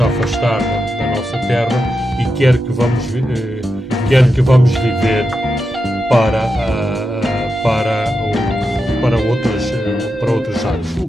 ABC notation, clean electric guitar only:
X:1
M:4/4
L:1/16
Q:"Swing 16ths" 1/4=108
K:Gmix
V:1 name="Clean electric guitar"
[G,B,F^A] z3 [G,B,FA] z2 [B,FA] z4 [G,B,FA] z3 | z4 [G,B,F^A] z6 z [G,B,FA] z3 | z4 [G,B,F^A] z2 [B,FA] z4 [G,B,FA] z3 | z4 [G,B,F^A] z6 z [G,B,FA] z3 |
[C,E,_B,^D] z3 [C,E,B,D] z2 [E,B,D] z4 [C,E,B,D] z3 |]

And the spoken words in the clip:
a afastar da, da nossa terra e quer que vamos, eh, quer que vamos viver para, ah, para, o, para, outras, eh, para outras áreas. O